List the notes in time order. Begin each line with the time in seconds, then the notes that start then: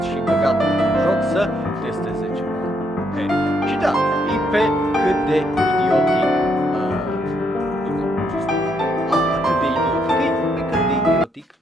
Already playing: C3 F3 A3 C4 F4 G4 A4 A#4 F5 G5 A5 A#5
0.12 A3
0.27 G1 E4 E5
0.44 A#3
0.60 E3 D4 D5
0.78 A#3 E4 E5
0.95 C4 C5
1.13 A#3
1.30 E3
1.49 A#3
1.65 A1
1.81 A3
1.97 F3
2.14 A3
2.30 C4
2.47 A3
2.64 F3
2.80 A3
2.97 G1
3.13 D4
3.29 D3 F4 F5
3.46 D4
3.62 A#3 G4 G5
3.78 D4
3.94 D3 C5 C6
4.12 D4
4.28 D2 A#4 A#5
4.46 D4
4.60 D3 A4 A5
4.79 D4
4.94 A#3 G4 G5
5.11 D4
5.27 D3
5.43 D4
5.57 A1 F#4 F#5
5.74 F#3
5.90 D3 E4 E5
6.07 F#3 F#4 F#5
6.22 C4 D4 D5
6.39 F#3
6.56 D3
6.75 F#3
6.90 A#1
7.07 G3
7.23 D3
7.39 G3
7.55 A#3
7.71 G3
7.87 D3
8.02 G3
8.17 A1
8.33 E4
8.49 E3 G4 G5
8.66 E4
8.79 C4 A4 A5
8.97 E4
9.12 E3 D5 D6
9.28 E4
9.44 E2 C5 C6
9.60 E4
9.76 E3 A#4 A#5
9.93 E4
10.09 C4 A4 A5
10.25 E4
10.42 E3
10.58 E4
10.73 B1 G#4 G#5
10.90 G#3
11.05 E3 E4 E5